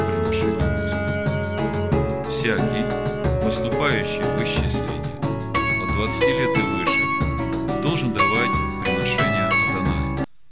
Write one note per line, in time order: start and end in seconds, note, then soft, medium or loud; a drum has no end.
0.00 0.50 F#2 medium
0.00 0.56 F#3 medium
0.00 0.25 A3 medium
0.00 0.61 A3 medium
0.00 0.25 E4 soft
0.00 0.25 G#4 medium
0.11 pandeiro soft
0.11 maracas soft
0.25 pandeiro medium
0.25 surdo medium
0.41 0.87 A3 medium
0.41 0.87 E4 medium
0.41 0.87 G#4 medium
0.41 pandeiro medium
0.41 maracas medium
0.59 1.16 F#2 medium
0.59 1.22 C#3 medium
0.59 1.93 G#3 medium
0.59 pandeiro medium
0.59 maracas medium
0.59 surdo medium
0.77 pandeiro soft
0.77 maracas soft
0.92 1.53 E4 soft
0.92 1.53 G#4 medium
0.92 pandeiro medium
1.08 pandeiro medium
1.08 maracas medium
1.25 1.54 F#2 medium
1.25 1.88 F#3 soft
1.25 pandeiro medium
1.25 maracas medium
1.25 surdo medium
1.43 pandeiro soft
1.43 maracas soft
1.58 1.73 C#2 medium
1.58 1.78 A3 medium
1.58 1.78 E4 medium
1.58 1.78 G#4 medium
1.58 pandeiro medium
1.73 1.92 F#2 medium
1.73 pandeiro medium
1.73 maracas medium
1.92 2.48 C#2 medium
1.92 2.55 C#3 medium
1.92 2.23 F#3 medium
1.92 2.34 A3 medium
1.92 2.35 E4 medium
1.92 2.35 G#4 medium
1.92 pandeiro medium
1.92 maracas medium
1.92 surdo loud
2.09 pandeiro soft
2.09 maracas soft
2.23 2.55 A3 medium
2.23 pandeiro medium
2.40 pandeiro medium
2.40 maracas medium
2.58 3.14 B1 medium
2.58 3.21 B2 medium
2.58 3.25 G#3 medium
2.58 2.86 A3 medium
2.58 2.86 D4 medium
2.58 2.86 F#4 medium
2.58 pandeiro medium
2.58 maracas medium
2.58 surdo medium
2.75 pandeiro soft
2.75 maracas soft
2.90 3.21 D4 soft
2.90 3.22 F#4 medium
2.90 pandeiro medium
2.90 maracas medium
3.05 pandeiro medium
3.05 maracas medium
3.24 3.80 B1 medium
3.24 3.87 F#2 soft
3.24 3.55 F#3 medium
3.24 pandeiro medium
3.24 maracas medium
3.24 surdo medium
3.41 3.69 A3 medium
3.41 3.69 D4 medium
3.41 3.69 F#4 medium
3.41 pandeiro soft
3.41 maracas soft
3.56 3.87 F#3 medium
3.56 pandeiro medium
3.56 maracas medium
3.71 4.17 B3 medium
3.71 4.17 D4 medium
3.71 4.17 G#4 medium
3.71 pandeiro medium
3.71 maracas medium
3.90 4.18 E2 medium
3.90 4.53 E3 soft
3.90 4.85 G#3 medium
3.90 pandeiro medium
3.90 maracas medium
3.90 surdo medium
4.08 pandeiro soft
4.08 maracas soft
4.22 4.37 B1 medium
4.22 4.54 B3 medium
4.22 4.54 D4 medium
4.22 4.54 G#4 medium
4.22 pandeiro medium
4.37 4.56 E2 medium
4.37 pandeiro medium
4.37 maracas medium
4.56 5.12 B1 medium
4.56 5.19 B2 soft
4.56 pandeiro medium
4.56 maracas medium
4.56 surdo loud
4.73 5.17 B3 medium
4.73 5.18 D4 medium
4.73 5.18 G#4 medium
4.73 pandeiro soft
4.73 maracas soft
4.88 pandeiro medium
5.04 pandeiro medium
5.04 maracas medium
5.22 5.78 A1 medium
5.22 5.85 A2 soft
5.22 5.50 F#3 medium
5.22 5.50 C#4 medium
5.22 5.51 E4 medium
5.22 pandeiro medium
5.22 maracas medium
5.22 surdo medium
5.40 pandeiro soft
5.40 maracas soft
5.54 5.99 F#3 soft
5.54 5.99 C#4 medium
5.54 6.00 E4 medium
5.54 6.17 C#5 medium
5.54 pandeiro medium
5.54 maracas medium
5.54 surdo medium
5.70 pandeiro medium
5.70 maracas medium
5.88 6.31 A1 medium
5.88 6.51 E3 soft
5.88 pandeiro medium
5.88 maracas medium
5.88 surdo medium
6.06 6.50 F#3 medium
6.06 6.50 C#4 medium
6.06 6.50 E4 medium
6.06 pandeiro soft
6.06 maracas soft
6.21 6.54 B4 medium
6.21 pandeiro medium
6.21 maracas medium
6.36 6.51 E2 medium
6.36 pandeiro medium
6.36 maracas medium
6.54 7.11 E2 medium
6.54 7.17 A2 medium
6.54 6.74 F#3 soft
6.54 6.74 C#4 medium
6.54 6.74 E4 medium
6.54 6.85 A4 medium
6.54 pandeiro medium
6.54 maracas medium
6.54 surdo medium
6.72 pandeiro soft
6.72 maracas soft
6.86 7.31 F#3 soft
6.86 7.31 C#4 medium
6.86 7.32 E4 medium
6.86 7.49 C#5 medium
6.86 pandeiro medium
6.86 maracas medium
7.02 pandeiro medium
7.02 maracas medium
7.20 7.77 B1 medium
7.20 7.83 E3 medium
7.20 pandeiro medium
7.20 maracas medium
7.20 surdo loud
7.38 7.65 F#3 medium
7.38 7.66 C#4 medium
7.38 7.66 E4 medium
7.38 pandeiro soft
7.38 maracas soft
7.53 pandeiro medium
7.53 maracas medium
7.68 8.14 G3 medium
7.68 8.14 D4 medium
7.68 8.14 F#4 medium
7.68 pandeiro medium
7.68 maracas medium
7.87 8.43 E1 medium
7.87 8.50 E3 soft
7.87 pandeiro medium
7.87 maracas medium
7.87 surdo soft
8.04 pandeiro soft
8.04 maracas soft
8.19 8.85 C#5 medium
8.19 pandeiro medium
8.19 maracas medium
8.34 8.80 G3 medium
8.34 8.80 D4 medium
8.34 8.80 F#4 medium
8.34 pandeiro medium
8.34 maracas medium
8.53 8.95 E1 medium
8.53 9.16 B2 soft
8.53 pandeiro medium
8.53 maracas medium
8.53 surdo medium
8.70 pandeiro soft
8.70 maracas soft
8.85 9.14 G3 soft
8.85 9.14 D4 medium
8.85 9.14 F#4 medium
8.85 9.16 B4 medium
8.85 pandeiro medium
8.85 maracas medium
9.00 9.15 B1 medium
9.00 pandeiro medium
9.00 maracas medium
9.18 9.75 A1 medium
9.18 9.82 A2 soft
9.18 9.64 G3 soft
9.18 9.64 B3 soft
9.18 9.64 C#4 medium
9.18 9.49 E5 medium
9.18 pandeiro medium
9.18 maracas medium
9.18 surdo medium
9.37 pandeiro soft
9.37 maracas soft
9.51 10.13 C#5 medium
9.51 pandeiro medium
9.67 10.12 G3 medium
9.67 10.12 B3 medium
9.67 10.12 C#4 medium
9.67 pandeiro medium
9.67 maracas medium
9.85 10.24 C#2 medium
9.85 10.24 E3 medium
9.85 pandeiro medium
9.85 maracas medium
9.85 surdo loud
10.03 pandeiro soft
10.03 maracas soft
10.17 10.24 G3 medium
10.17 10.24 B3 medium
10.17 10.24 C#4 medium
10.17 pandeiro medium
10.17 maracas medium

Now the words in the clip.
приношения Господу. Всякий, поступающий в исчисление от 20 лет и выше, должен давать приношение Адонаю